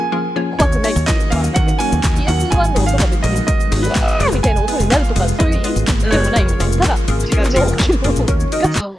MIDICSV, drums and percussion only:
0, 0, Header, 1, 2, 480
1, 0, Start_track
1, 0, Key_signature, -6, "minor"
1, 0, Tempo, 480000
1, 601, Time_signature, 4, 2, 24, 8
1, 8815, End_track
2, 0, Start_track
2, 0, Title_t, "Drums"
2, 599, Note_on_c, 9, 82, 67
2, 600, Note_off_c, 9, 82, 0
2, 600, Note_on_c, 9, 36, 106
2, 600, Note_on_c, 9, 42, 69
2, 600, Note_on_c, 9, 82, 68
2, 700, Note_off_c, 9, 36, 0
2, 700, Note_off_c, 9, 42, 0
2, 700, Note_off_c, 9, 82, 0
2, 721, Note_on_c, 9, 82, 53
2, 722, Note_off_c, 9, 82, 0
2, 722, Note_on_c, 9, 82, 57
2, 822, Note_off_c, 9, 82, 0
2, 839, Note_on_c, 9, 82, 53
2, 840, Note_off_c, 9, 82, 0
2, 840, Note_on_c, 9, 46, 78
2, 840, Note_on_c, 9, 82, 54
2, 940, Note_off_c, 9, 46, 0
2, 940, Note_off_c, 9, 82, 0
2, 963, Note_on_c, 9, 82, 78
2, 1063, Note_off_c, 9, 82, 0
2, 1073, Note_on_c, 9, 38, 94
2, 1080, Note_on_c, 9, 82, 78
2, 1081, Note_on_c, 9, 36, 119
2, 1081, Note_on_c, 9, 39, 127
2, 1083, Note_off_c, 9, 82, 0
2, 1083, Note_on_c, 9, 42, 73
2, 1083, Note_on_c, 9, 82, 77
2, 1173, Note_off_c, 9, 38, 0
2, 1181, Note_off_c, 9, 36, 0
2, 1181, Note_off_c, 9, 39, 0
2, 1183, Note_off_c, 9, 42, 0
2, 1183, Note_off_c, 9, 82, 0
2, 1201, Note_on_c, 9, 82, 53
2, 1202, Note_off_c, 9, 82, 0
2, 1202, Note_on_c, 9, 82, 51
2, 1302, Note_off_c, 9, 82, 0
2, 1318, Note_on_c, 9, 46, 76
2, 1318, Note_on_c, 9, 82, 54
2, 1321, Note_off_c, 9, 82, 0
2, 1321, Note_on_c, 9, 82, 50
2, 1418, Note_off_c, 9, 46, 0
2, 1421, Note_off_c, 9, 82, 0
2, 1438, Note_on_c, 9, 82, 86
2, 1440, Note_off_c, 9, 82, 0
2, 1440, Note_on_c, 9, 82, 52
2, 1540, Note_off_c, 9, 82, 0
2, 1558, Note_on_c, 9, 42, 77
2, 1558, Note_on_c, 9, 82, 80
2, 1560, Note_on_c, 9, 36, 127
2, 1563, Note_off_c, 9, 82, 0
2, 1563, Note_on_c, 9, 82, 69
2, 1658, Note_off_c, 9, 42, 0
2, 1660, Note_off_c, 9, 36, 0
2, 1663, Note_off_c, 9, 82, 0
2, 1681, Note_on_c, 9, 82, 57
2, 1682, Note_off_c, 9, 82, 0
2, 1682, Note_on_c, 9, 82, 59
2, 1782, Note_off_c, 9, 82, 0
2, 1800, Note_on_c, 9, 46, 74
2, 1800, Note_on_c, 9, 82, 54
2, 1900, Note_off_c, 9, 46, 0
2, 1900, Note_off_c, 9, 82, 0
2, 1921, Note_on_c, 9, 82, 66
2, 1922, Note_off_c, 9, 82, 0
2, 1922, Note_on_c, 9, 82, 51
2, 2022, Note_off_c, 9, 82, 0
2, 2034, Note_on_c, 9, 38, 100
2, 2038, Note_on_c, 9, 36, 126
2, 2042, Note_on_c, 9, 39, 125
2, 2043, Note_on_c, 9, 42, 90
2, 2043, Note_on_c, 9, 82, 90
2, 2044, Note_off_c, 9, 82, 0
2, 2044, Note_on_c, 9, 82, 66
2, 2134, Note_off_c, 9, 38, 0
2, 2138, Note_off_c, 9, 36, 0
2, 2142, Note_off_c, 9, 39, 0
2, 2143, Note_off_c, 9, 42, 0
2, 2144, Note_off_c, 9, 82, 0
2, 2160, Note_on_c, 9, 82, 56
2, 2161, Note_off_c, 9, 82, 0
2, 2161, Note_on_c, 9, 82, 52
2, 2261, Note_off_c, 9, 82, 0
2, 2279, Note_on_c, 9, 82, 42
2, 2284, Note_off_c, 9, 82, 0
2, 2284, Note_on_c, 9, 46, 73
2, 2284, Note_on_c, 9, 82, 53
2, 2384, Note_off_c, 9, 46, 0
2, 2384, Note_off_c, 9, 82, 0
2, 2399, Note_on_c, 9, 82, 77
2, 2402, Note_off_c, 9, 82, 0
2, 2402, Note_on_c, 9, 82, 55
2, 2502, Note_off_c, 9, 82, 0
2, 2519, Note_on_c, 9, 42, 67
2, 2519, Note_on_c, 9, 82, 71
2, 2520, Note_on_c, 9, 36, 110
2, 2619, Note_off_c, 9, 42, 0
2, 2619, Note_off_c, 9, 82, 0
2, 2620, Note_off_c, 9, 36, 0
2, 2640, Note_on_c, 9, 82, 54
2, 2642, Note_off_c, 9, 82, 0
2, 2642, Note_on_c, 9, 82, 62
2, 2742, Note_off_c, 9, 82, 0
2, 2758, Note_on_c, 9, 82, 54
2, 2762, Note_off_c, 9, 82, 0
2, 2762, Note_on_c, 9, 46, 76
2, 2762, Note_on_c, 9, 82, 52
2, 2862, Note_off_c, 9, 46, 0
2, 2862, Note_off_c, 9, 82, 0
2, 2881, Note_on_c, 9, 82, 61
2, 2883, Note_off_c, 9, 82, 0
2, 2883, Note_on_c, 9, 82, 77
2, 2983, Note_off_c, 9, 82, 0
2, 2992, Note_on_c, 9, 38, 99
2, 2998, Note_on_c, 9, 82, 82
2, 3000, Note_on_c, 9, 36, 120
2, 3000, Note_on_c, 9, 39, 115
2, 3003, Note_off_c, 9, 82, 0
2, 3003, Note_on_c, 9, 42, 76
2, 3003, Note_on_c, 9, 82, 78
2, 3093, Note_off_c, 9, 38, 0
2, 3100, Note_off_c, 9, 39, 0
2, 3101, Note_off_c, 9, 36, 0
2, 3103, Note_off_c, 9, 42, 0
2, 3103, Note_off_c, 9, 82, 0
2, 3119, Note_on_c, 9, 82, 52
2, 3122, Note_off_c, 9, 82, 0
2, 3122, Note_on_c, 9, 82, 53
2, 3222, Note_off_c, 9, 82, 0
2, 3237, Note_on_c, 9, 46, 75
2, 3237, Note_on_c, 9, 82, 53
2, 3240, Note_off_c, 9, 82, 0
2, 3240, Note_on_c, 9, 82, 48
2, 3337, Note_off_c, 9, 46, 0
2, 3340, Note_off_c, 9, 82, 0
2, 3359, Note_on_c, 9, 82, 84
2, 3362, Note_off_c, 9, 82, 0
2, 3362, Note_on_c, 9, 82, 53
2, 3462, Note_off_c, 9, 82, 0
2, 3479, Note_on_c, 9, 42, 80
2, 3479, Note_on_c, 9, 82, 81
2, 3480, Note_on_c, 9, 36, 127
2, 3482, Note_off_c, 9, 82, 0
2, 3482, Note_on_c, 9, 82, 66
2, 3579, Note_off_c, 9, 42, 0
2, 3580, Note_off_c, 9, 36, 0
2, 3582, Note_off_c, 9, 82, 0
2, 3602, Note_on_c, 9, 82, 54
2, 3603, Note_off_c, 9, 82, 0
2, 3603, Note_on_c, 9, 82, 61
2, 3703, Note_off_c, 9, 82, 0
2, 3719, Note_on_c, 9, 46, 75
2, 3719, Note_on_c, 9, 82, 53
2, 3819, Note_off_c, 9, 46, 0
2, 3819, Note_off_c, 9, 82, 0
2, 3840, Note_on_c, 9, 82, 66
2, 3842, Note_off_c, 9, 82, 0
2, 3842, Note_on_c, 9, 82, 53
2, 3942, Note_off_c, 9, 82, 0
2, 3953, Note_on_c, 9, 38, 102
2, 3957, Note_on_c, 9, 36, 127
2, 3960, Note_on_c, 9, 39, 125
2, 3961, Note_on_c, 9, 42, 84
2, 3961, Note_on_c, 9, 82, 85
2, 4053, Note_off_c, 9, 38, 0
2, 4058, Note_off_c, 9, 36, 0
2, 4060, Note_off_c, 9, 39, 0
2, 4061, Note_off_c, 9, 42, 0
2, 4061, Note_off_c, 9, 82, 0
2, 4078, Note_on_c, 9, 82, 58
2, 4081, Note_off_c, 9, 82, 0
2, 4081, Note_on_c, 9, 82, 56
2, 4181, Note_off_c, 9, 82, 0
2, 4198, Note_on_c, 9, 82, 43
2, 4203, Note_off_c, 9, 82, 0
2, 4203, Note_on_c, 9, 46, 73
2, 4203, Note_on_c, 9, 82, 54
2, 4303, Note_off_c, 9, 46, 0
2, 4303, Note_off_c, 9, 82, 0
2, 4318, Note_on_c, 9, 82, 78
2, 4322, Note_off_c, 9, 82, 0
2, 4322, Note_on_c, 9, 82, 51
2, 4422, Note_off_c, 9, 82, 0
2, 4440, Note_on_c, 9, 36, 106
2, 4440, Note_on_c, 9, 42, 73
2, 4440, Note_on_c, 9, 82, 67
2, 4540, Note_off_c, 9, 36, 0
2, 4540, Note_off_c, 9, 42, 0
2, 4540, Note_off_c, 9, 82, 0
2, 4562, Note_on_c, 9, 82, 59
2, 4563, Note_off_c, 9, 82, 0
2, 4563, Note_on_c, 9, 82, 51
2, 4663, Note_off_c, 9, 82, 0
2, 4681, Note_on_c, 9, 46, 74
2, 4681, Note_on_c, 9, 82, 55
2, 4781, Note_off_c, 9, 46, 0
2, 4781, Note_off_c, 9, 82, 0
2, 4802, Note_on_c, 9, 82, 75
2, 4804, Note_off_c, 9, 82, 0
2, 4804, Note_on_c, 9, 82, 59
2, 4904, Note_off_c, 9, 82, 0
2, 4914, Note_on_c, 9, 38, 94
2, 4920, Note_on_c, 9, 82, 78
2, 4921, Note_on_c, 9, 36, 122
2, 4921, Note_on_c, 9, 39, 122
2, 4924, Note_off_c, 9, 82, 0
2, 4924, Note_on_c, 9, 42, 79
2, 4924, Note_on_c, 9, 82, 78
2, 5014, Note_off_c, 9, 38, 0
2, 5021, Note_off_c, 9, 36, 0
2, 5021, Note_off_c, 9, 39, 0
2, 5024, Note_off_c, 9, 42, 0
2, 5024, Note_off_c, 9, 82, 0
2, 5040, Note_on_c, 9, 82, 54
2, 5044, Note_off_c, 9, 82, 0
2, 5044, Note_on_c, 9, 82, 52
2, 5144, Note_off_c, 9, 82, 0
2, 5159, Note_on_c, 9, 46, 76
2, 5159, Note_on_c, 9, 82, 54
2, 5160, Note_off_c, 9, 82, 0
2, 5160, Note_on_c, 9, 82, 50
2, 5259, Note_off_c, 9, 46, 0
2, 5260, Note_off_c, 9, 82, 0
2, 5279, Note_on_c, 9, 82, 55
2, 5280, Note_off_c, 9, 82, 0
2, 5280, Note_on_c, 9, 82, 83
2, 5380, Note_off_c, 9, 82, 0
2, 5400, Note_on_c, 9, 42, 77
2, 5400, Note_on_c, 9, 82, 80
2, 5401, Note_off_c, 9, 82, 0
2, 5401, Note_on_c, 9, 36, 127
2, 5401, Note_on_c, 9, 82, 66
2, 5500, Note_off_c, 9, 42, 0
2, 5501, Note_off_c, 9, 36, 0
2, 5501, Note_off_c, 9, 82, 0
2, 5521, Note_on_c, 9, 82, 61
2, 5522, Note_off_c, 9, 82, 0
2, 5522, Note_on_c, 9, 82, 54
2, 5622, Note_off_c, 9, 82, 0
2, 5639, Note_on_c, 9, 82, 49
2, 5641, Note_off_c, 9, 82, 0
2, 5641, Note_on_c, 9, 46, 73
2, 5641, Note_on_c, 9, 82, 55
2, 5741, Note_off_c, 9, 46, 0
2, 5741, Note_off_c, 9, 82, 0
2, 5762, Note_on_c, 9, 82, 50
2, 5862, Note_off_c, 9, 82, 0
2, 5875, Note_on_c, 9, 38, 104
2, 5879, Note_on_c, 9, 36, 125
2, 5881, Note_on_c, 9, 82, 64
2, 5882, Note_on_c, 9, 39, 124
2, 5883, Note_off_c, 9, 82, 0
2, 5883, Note_on_c, 9, 42, 86
2, 5883, Note_on_c, 9, 82, 90
2, 5975, Note_off_c, 9, 38, 0
2, 5979, Note_off_c, 9, 36, 0
2, 5982, Note_off_c, 9, 39, 0
2, 5983, Note_off_c, 9, 42, 0
2, 5983, Note_off_c, 9, 82, 0
2, 5998, Note_on_c, 9, 82, 59
2, 6002, Note_off_c, 9, 82, 0
2, 6002, Note_on_c, 9, 82, 53
2, 6102, Note_off_c, 9, 82, 0
2, 6120, Note_on_c, 9, 82, 44
2, 6124, Note_off_c, 9, 82, 0
2, 6124, Note_on_c, 9, 46, 72
2, 6124, Note_on_c, 9, 82, 52
2, 6224, Note_off_c, 9, 46, 0
2, 6224, Note_off_c, 9, 82, 0
2, 6240, Note_on_c, 9, 82, 76
2, 6243, Note_off_c, 9, 82, 0
2, 6243, Note_on_c, 9, 82, 54
2, 6343, Note_off_c, 9, 82, 0
2, 6361, Note_on_c, 9, 36, 109
2, 6361, Note_on_c, 9, 42, 70
2, 6361, Note_on_c, 9, 82, 67
2, 6363, Note_off_c, 9, 82, 0
2, 6363, Note_on_c, 9, 82, 70
2, 6461, Note_off_c, 9, 36, 0
2, 6461, Note_off_c, 9, 42, 0
2, 6463, Note_off_c, 9, 82, 0
2, 6483, Note_on_c, 9, 82, 53
2, 6484, Note_off_c, 9, 82, 0
2, 6484, Note_on_c, 9, 82, 60
2, 6584, Note_off_c, 9, 82, 0
2, 6600, Note_on_c, 9, 82, 51
2, 6602, Note_off_c, 9, 82, 0
2, 6602, Note_on_c, 9, 46, 75
2, 6602, Note_on_c, 9, 82, 56
2, 6702, Note_off_c, 9, 46, 0
2, 6702, Note_off_c, 9, 82, 0
2, 6722, Note_on_c, 9, 82, 59
2, 6723, Note_off_c, 9, 82, 0
2, 6723, Note_on_c, 9, 82, 75
2, 6823, Note_off_c, 9, 82, 0
2, 6833, Note_on_c, 9, 38, 96
2, 6839, Note_on_c, 9, 82, 80
2, 6840, Note_on_c, 9, 39, 123
2, 6842, Note_on_c, 9, 36, 112
2, 6843, Note_off_c, 9, 82, 0
2, 6843, Note_on_c, 9, 42, 80
2, 6843, Note_on_c, 9, 82, 76
2, 6933, Note_off_c, 9, 38, 0
2, 6940, Note_off_c, 9, 39, 0
2, 6942, Note_off_c, 9, 36, 0
2, 6943, Note_off_c, 9, 42, 0
2, 6943, Note_off_c, 9, 82, 0
2, 6960, Note_on_c, 9, 82, 54
2, 6963, Note_off_c, 9, 82, 0
2, 6963, Note_on_c, 9, 82, 52
2, 7063, Note_off_c, 9, 82, 0
2, 7078, Note_on_c, 9, 46, 74
2, 7078, Note_on_c, 9, 82, 54
2, 7083, Note_off_c, 9, 82, 0
2, 7083, Note_on_c, 9, 82, 50
2, 7178, Note_off_c, 9, 46, 0
2, 7183, Note_off_c, 9, 82, 0
2, 7200, Note_on_c, 9, 82, 80
2, 7201, Note_off_c, 9, 82, 0
2, 7201, Note_on_c, 9, 82, 53
2, 7301, Note_off_c, 9, 82, 0
2, 7319, Note_on_c, 9, 42, 78
2, 7319, Note_on_c, 9, 82, 77
2, 7321, Note_on_c, 9, 36, 122
2, 7322, Note_off_c, 9, 82, 0
2, 7322, Note_on_c, 9, 82, 67
2, 7419, Note_off_c, 9, 42, 0
2, 7421, Note_off_c, 9, 36, 0
2, 7422, Note_off_c, 9, 82, 0
2, 7442, Note_on_c, 9, 82, 60
2, 7444, Note_on_c, 9, 39, 68
2, 7542, Note_off_c, 9, 82, 0
2, 7544, Note_off_c, 9, 39, 0
2, 7559, Note_on_c, 9, 82, 49
2, 7561, Note_off_c, 9, 82, 0
2, 7561, Note_on_c, 9, 46, 73
2, 7561, Note_on_c, 9, 82, 51
2, 7661, Note_off_c, 9, 46, 0
2, 7661, Note_off_c, 9, 82, 0
2, 7681, Note_on_c, 9, 82, 65
2, 7682, Note_off_c, 9, 82, 0
2, 7682, Note_on_c, 9, 82, 54
2, 7782, Note_off_c, 9, 82, 0
2, 7794, Note_on_c, 9, 38, 101
2, 7799, Note_on_c, 9, 36, 124
2, 7801, Note_on_c, 9, 39, 122
2, 7802, Note_on_c, 9, 42, 86
2, 7802, Note_on_c, 9, 82, 89
2, 7893, Note_off_c, 9, 38, 0
2, 7899, Note_off_c, 9, 36, 0
2, 7901, Note_off_c, 9, 39, 0
2, 7902, Note_off_c, 9, 42, 0
2, 7902, Note_off_c, 9, 82, 0
2, 7920, Note_on_c, 9, 82, 54
2, 8020, Note_off_c, 9, 82, 0
2, 8038, Note_on_c, 9, 82, 43
2, 8043, Note_off_c, 9, 82, 0
2, 8043, Note_on_c, 9, 46, 71
2, 8043, Note_on_c, 9, 82, 53
2, 8143, Note_off_c, 9, 46, 0
2, 8143, Note_off_c, 9, 82, 0
2, 8159, Note_on_c, 9, 82, 75
2, 8162, Note_off_c, 9, 82, 0
2, 8162, Note_on_c, 9, 82, 50
2, 8262, Note_off_c, 9, 82, 0
2, 8280, Note_on_c, 9, 42, 68
2, 8280, Note_on_c, 9, 82, 63
2, 8281, Note_off_c, 9, 82, 0
2, 8281, Note_on_c, 9, 36, 103
2, 8281, Note_on_c, 9, 82, 68
2, 8380, Note_off_c, 9, 42, 0
2, 8381, Note_off_c, 9, 36, 0
2, 8381, Note_off_c, 9, 82, 0
2, 8400, Note_on_c, 9, 82, 50
2, 8402, Note_off_c, 9, 82, 0
2, 8402, Note_on_c, 9, 82, 57
2, 8502, Note_off_c, 9, 82, 0
2, 8520, Note_on_c, 9, 46, 74
2, 8520, Note_on_c, 9, 82, 51
2, 8620, Note_off_c, 9, 46, 0
2, 8620, Note_off_c, 9, 82, 0
2, 8640, Note_on_c, 9, 82, 57
2, 8641, Note_off_c, 9, 82, 0
2, 8641, Note_on_c, 9, 82, 74
2, 8741, Note_off_c, 9, 82, 0
2, 8752, Note_on_c, 9, 38, 93
2, 8758, Note_on_c, 9, 82, 72
2, 8760, Note_on_c, 9, 39, 113
2, 8761, Note_on_c, 9, 36, 113
2, 8762, Note_off_c, 9, 82, 0
2, 8762, Note_on_c, 9, 42, 74
2, 8762, Note_on_c, 9, 82, 74
2, 8815, Note_off_c, 9, 36, 0
2, 8815, Note_off_c, 9, 38, 0
2, 8815, Note_off_c, 9, 39, 0
2, 8815, Note_off_c, 9, 42, 0
2, 8815, Note_off_c, 9, 82, 0
2, 8815, End_track
0, 0, End_of_file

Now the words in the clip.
い怖くないっていうのは、なんていうかこう、うん PS1 の音が別にギャーみたいな音になるとか、そういう演出でもないよね。ただ、普通の起音が。